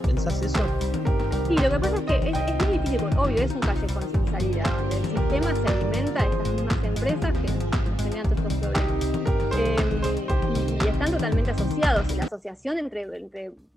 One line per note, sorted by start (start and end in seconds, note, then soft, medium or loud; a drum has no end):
0.00 0.13 C3 medium
0.00 4.10 C4 medium
0.04 0.15 C2 loud
0.04 4.10 D#4 medium
0.04 2.07 G4 medium
0.04 kick loud
0.04 closed hi-hat medium
0.17 0.26 D#3 medium
0.17 closed hi-hat soft
0.17 high tom medium
0.30 0.52 C2 medium
0.30 0.39 G3 medium
0.30 open hi-hat loud
0.43 0.52 D#3 medium
0.43 closed hi-hat medium
0.54 0.77 C2 loud
0.54 0.64 C3 medium
0.54 1.03 G4 medium
0.54 1.08 C5 medium
0.54 kick loud
0.54 snare loud
0.54 clap loud
0.54 closed hi-hat medium
0.68 0.77 D#3 medium
0.68 closed hi-hat soft
0.81 0.92 C2 medium
0.81 0.90 G3 medium
0.81 open hi-hat loud
0.94 1.03 D#3 medium
0.94 closed hi-hat medium
0.94 high tom medium
1.05 1.29 G1 medium
1.05 1.16 C3 medium
1.05 1.31 G4 medium
1.05 1.29 A#4 medium
1.05 kick loud
1.05 closed hi-hat medium
1.20 1.29 D#3 medium
1.20 snare soft
1.20 closed hi-hat soft
1.31 1.54 C2 loud
1.31 1.41 G3 medium
1.31 1.57 G4 medium
1.31 1.58 A#4 medium
1.31 open hi-hat loud
1.45 1.54 D#3 medium
1.45 closed hi-hat medium
1.57 1.80 C2 medium
1.57 1.67 C3 medium
1.57 1.64 G4 medium
1.57 1.62 C5 loud
1.57 kick loud
1.57 snare loud
1.57 clap loud
1.57 closed hi-hat medium
1.71 1.80 D#3 medium
1.71 closed hi-hat soft
1.71 high tom medium
1.82 1.95 C2 loud
1.82 1.93 G3 medium
1.82 1.90 A#4 medium
1.82 1.88 D5 medium
1.82 open hi-hat loud
1.96 2.05 D#3 medium
1.96 closed hi-hat medium
2.08 2.20 C2 loud
2.08 2.18 C3 medium
2.08 4.12 F4 medium
2.08 2.16 C5 medium
2.08 2.14 D#5 loud
2.08 kick loud
2.08 closed hi-hat medium
2.22 2.31 D#3 medium
2.22 closed hi-hat soft
2.22 high tom medium
2.33 2.57 C2 medium
2.33 2.44 G3 medium
2.33 3.34 D#5 medium
2.33 3.33 G5 loud
2.33 open hi-hat loud
2.48 2.57 D#3 medium
2.48 closed hi-hat medium
2.60 2.82 C2 loud
2.60 2.70 C3 medium
2.60 kick loud
2.60 snare loud
2.60 clap loud
2.60 closed hi-hat medium
2.73 2.82 D#3 medium
2.73 closed hi-hat soft
2.86 2.97 C2 medium
2.86 2.95 G3 medium
2.86 open hi-hat loud
2.99 3.08 D#3 medium
2.99 closed hi-hat medium
2.99 high tom medium
3.12 3.34 G1 medium
3.12 3.21 C3 medium
3.12 kick loud
3.12 closed hi-hat medium
3.25 3.34 D#3 medium
3.25 snare soft
3.25 closed hi-hat soft
3.37 3.48 C2 loud
3.37 3.47 C3 medium
3.37 open hi-hat loud
3.37 high tom medium
3.50 3.62 D#4 medium
3.50 closed hi-hat medium
3.63 3.85 C2 medium
3.63 3.72 D#4 medium
3.63 kick loud
3.63 snare loud
3.63 clap loud
3.63 closed hi-hat soft
3.76 3.85 D#4 loud
3.76 closed hi-hat soft
3.89 4.00 C2 medium
3.89 3.94 G3 loud
3.89 open hi-hat loud
4.01 4.14 D#3 medium
4.01 closed hi-hat soft
4.14 4.25 G1 loud
4.14 4.23 A#2 medium
4.14 6.17 G3 medium
4.14 6.17 A#3 medium
4.14 6.17 D4 medium
4.14 8.21 F4 medium
4.14 6.17 A#4 medium
4.14 kick loud
4.14 closed hi-hat medium
4.27 4.36 D3 medium
4.27 closed hi-hat soft
4.27 high tom medium
4.40 4.62 G1 medium
4.40 4.49 F3 medium
4.40 open hi-hat loud
4.53 4.62 D3 medium
4.53 closed hi-hat soft
4.64 4.88 G1 loud
4.64 4.75 A#2 medium
4.64 5.14 G4 medium
4.64 5.18 C5 medium
4.64 kick loud
4.64 snare loud
4.64 clap loud
4.64 closed hi-hat medium
4.78 4.88 D3 medium
4.78 closed hi-hat soft
4.91 5.02 G1 medium
4.91 5.00 F3 medium
4.91 open hi-hat loud
5.04 5.13 D3 medium
5.04 closed hi-hat medium
5.04 high tom medium
5.16 5.39 D2 medium
5.16 5.26 A#2 medium
5.16 5.41 G4 medium
5.16 5.40 A#4 medium
5.16 kick loud
5.16 closed hi-hat soft
5.30 5.39 D3 medium
5.30 snare soft
5.30 closed hi-hat soft
5.41 5.64 G1 loud
5.41 5.52 F3 medium
5.41 5.67 G4 medium
5.41 5.66 A#4 medium
5.41 open hi-hat loud
5.55 5.64 D3 medium
5.55 closed hi-hat medium
5.67 5.77 A#2 medium
5.67 6.16 A#4 medium
5.67 6.15 D5 loud
5.67 kick loud
5.67 snare loud
5.67 clap loud
5.67 closed hi-hat medium
5.81 5.90 D3 medium
5.81 closed hi-hat soft
5.81 high tom medium
5.94 6.05 G1 loud
5.94 6.03 F3 medium
5.94 open hi-hat loud
6.07 6.16 D3 medium
6.07 closed hi-hat medium
6.18 6.30 G#1 loud
6.18 6.29 C3 medium
6.18 12.28 C4 medium
6.18 8.23 G#4 medium
6.18 6.67 G#4 medium
6.18 6.66 C5 loud
6.18 kick loud
6.18 closed hi-hat medium
6.32 6.41 F3 medium
6.32 closed hi-hat soft
6.32 high tom medium
6.45 6.67 G#1 medium
6.45 6.54 G#3 medium
6.45 open hi-hat loud
6.58 6.67 F3 medium
6.58 closed hi-hat medium
6.71 6.93 G#1 loud
6.71 6.80 C3 medium
6.71 kick loud
6.71 snare loud
6.71 clap loud
6.71 closed hi-hat medium
6.83 6.93 F3 medium
6.83 closed hi-hat soft
6.96 7.07 G#1 medium
6.96 7.05 G#3 medium
6.96 open hi-hat loud
7.09 7.18 F3 medium
7.09 closed hi-hat medium
7.09 high tom medium
7.22 7.44 D#2 medium
7.22 7.31 C3 medium
7.22 kick loud
7.22 closed hi-hat medium
7.35 7.44 F3 medium
7.35 snare soft
7.35 closed hi-hat soft
7.47 7.70 G#1 loud
7.47 7.57 G#3 medium
7.47 open hi-hat loud
7.47 high tom medium
7.60 7.70 F3 medium
7.60 closed hi-hat medium
7.73 7.95 G#1 medium
7.73 7.82 C3 medium
7.73 kick loud
7.73 snare loud
7.73 clap medium
7.73 closed hi-hat medium
7.86 7.95 F3 medium
7.86 closed hi-hat soft
7.99 8.10 G#1 loud
7.99 8.08 G#3 medium
7.99 open hi-hat loud
8.12 8.21 F3 medium
8.12 closed hi-hat medium
8.24 8.36 C2 loud
8.24 8.34 C3 medium
8.24 12.28 D#4 medium
8.24 12.28 G5 medium
8.24 kick loud
8.24 closed hi-hat medium
8.37 8.46 D#3 medium
8.37 closed hi-hat soft
8.37 high tom medium
8.50 8.72 C2 medium
8.50 8.59 G3 medium
8.50 open hi-hat loud
8.63 8.72 D#3 medium
8.63 closed hi-hat medium
8.74 8.98 C2 loud
8.74 8.85 C3 medium
8.74 9.24 D#4 medium
8.74 9.26 G4 loud
8.74 kick loud
8.74 snare loud
8.74 clap loud
8.74 closed hi-hat medium
8.89 8.98 D#3 medium
8.89 closed hi-hat soft
9.01 9.12 C2 medium
9.01 9.11 G3 medium
9.01 open hi-hat loud
9.14 9.23 D#3 medium
9.14 closed hi-hat medium
9.14 high tom medium
9.26 9.49 G1 medium
9.26 9.36 C3 medium
9.26 9.51 G4 medium
9.26 9.53 A#4 loud
9.26 kick loud
9.26 closed hi-hat medium
9.40 9.49 D#3 medium
9.40 snare soft
9.40 closed hi-hat soft
9.51 9.75 C2 loud
9.51 9.62 G3 medium
9.51 10.01 G#4 medium
9.51 10.01 C5 loud
9.51 open hi-hat loud
9.65 9.75 D#3 medium
9.65 closed hi-hat medium
9.78 10.00 C2 medium
9.78 9.88 C3 medium
9.78 kick loud
9.78 snare loud
9.78 clap loud
9.78 closed hi-hat medium
9.91 10.00 D#3 medium
9.91 closed hi-hat soft
9.91 high tom medium
10.02 10.15 C2 loud
10.02 10.13 G3 medium
10.02 10.10 G#4 medium
10.02 10.08 C5 loud
10.02 open hi-hat loud
10.17 10.26 D#3 medium
10.17 closed hi-hat medium
10.28 10.41 C2 loud
10.28 10.39 C3 medium
10.28 11.80 G4 medium
10.28 11.79 C5 loud
10.28 kick loud
10.28 closed hi-hat medium
10.42 10.52 D#3 medium
10.42 closed hi-hat soft
10.42 high tom medium
10.55 10.77 C2 medium
10.55 10.64 G3 medium
10.55 open hi-hat loud
10.68 10.77 D#3 medium
10.68 closed hi-hat medium
10.81 11.03 C2 loud
10.81 10.90 C3 medium
10.81 kick loud
10.81 snare loud
10.81 clap loud
10.81 closed hi-hat medium
10.94 11.03 D#3 medium
10.94 closed hi-hat soft
11.06 11.18 C2 medium
11.06 11.16 G3 medium
11.06 open hi-hat loud
11.19 11.29 D#3 medium
11.19 closed hi-hat medium
11.19 high tom medium
11.32 11.54 G1 medium
11.32 11.41 C3 medium
11.32 kick loud
11.32 closed hi-hat medium
11.45 11.54 D#3 medium
11.45 snare soft
11.45 closed hi-hat soft
11.58 11.69 C2 loud
11.58 11.67 G3 medium
11.58 open hi-hat loud
11.58 high tom medium
11.71 11.80 D#3 medium
11.71 closed hi-hat medium
11.83 12.06 C2 medium
11.83 11.93 C3 medium
11.83 kick loud
11.83 snare medium
11.83 clap loud
11.83 closed hi-hat medium
11.96 12.05 D#3 medium
11.96 snare medium
11.96 closed hi-hat soft
12.09 12.20 C2 medium
12.09 12.18 G3 medium
12.09 open hi-hat loud
12.22 12.28 D#3 medium
12.22 snare medium
12.22 closed hi-hat medium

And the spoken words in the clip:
¿Pensás eso? Sí, lo que pasa es que es, es muy difícil, porque obvio, es un callejón sin salida, donde el sistema se alimenta de estas mismas empresas que nos, nos generan todos estos problemas. Eh, y, y están totalmente asociados. La asociación entre, entre